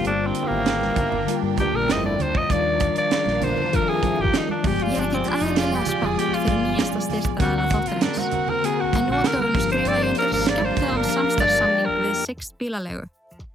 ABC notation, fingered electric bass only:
X:1
M:4/4
L:1/16
Q:1/4=98
K:Gphr
V:1 name="Fingered electric bass" clef=bass
G,,,2 z A,,,3 z G,,, z G,, D,, B,,, G,,,2 D,, z | E,,3 z2 B,,,2 z4 G,,, z2 G,,,2 | G,,,2 z F,,,3 z F,,, z2 G,,,2 z4 | D,,3 z8 ^A,,, z2 G,,,2 |
G,,,2 z A,,,3 z G,,, z2 G,,,2 z4 |]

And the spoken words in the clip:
Ég er ekkit aðlilega spennt fyrir nýjasta styrstaræðila þáttarins, en nú á dögunum skrifa ég undir skemmtilegan samstarfsamning við Sixt bílalegu